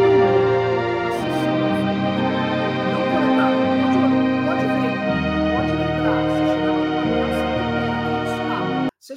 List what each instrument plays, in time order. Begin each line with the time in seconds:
Already playing: felt piano A#1 F2 A#3 D4 F4, cello section A#2, harp A#2 F3 A#3 D4 F4, french horn section G4, viola section A#4 D5, violin section D5 F5 A#5
0.23 felt piano D4 F4, violin section C5
0.56 harp D4
0.71 felt piano A#3, french horn section F4, violin section A#4
0.88 harp A#3
1.20 felt piano C2, harp C3, cello section C3, viola section A#3 C5, french horn section D#4, violin section G4 D#5 G5
1.53 harp G3
1.69 felt piano G2
1.85 harp D#4
2.16 felt piano A#3 D#4, french horn section C4, harp G4, violin section A4
2.50 harp D#4
2.65 felt piano G3, violin section G4
2.82 harp G3
3.13 felt piano C2, harp C3, violin section A4
3.46 harp A#3
3.62 felt piano G2, violin section G4
3.78 harp D#4
4.10 felt piano D#4 A#4, harp G4, violin section D#5
4.42 harp D#4
4.58 felt piano G3
4.75 harp G3
5.06 felt piano D#2, harp D#3, cello section D#3, french horn section D#4, viola section A#4, violin section D#5 F#5
5.40 harp A#3
5.56 felt piano A#2
5.72 harp F#4
6.04 felt piano D#4 A#4, harp A#4, violin section C5
6.38 harp F#4
6.54 felt piano F#3, violin section A#4
6.70 harp A#3
7.04 felt piano D#2, harp D#3, french horn section A#3, violin section C5
7.38 harp D#4
7.54 felt piano A#2, violin section A#4
7.72 harp F#4
8.05 felt piano D#4 A#4, violin section F#4, harp A#4
8.40 harp F#4
8.56 felt piano F#3, french horn section C4
8.75 harp A#3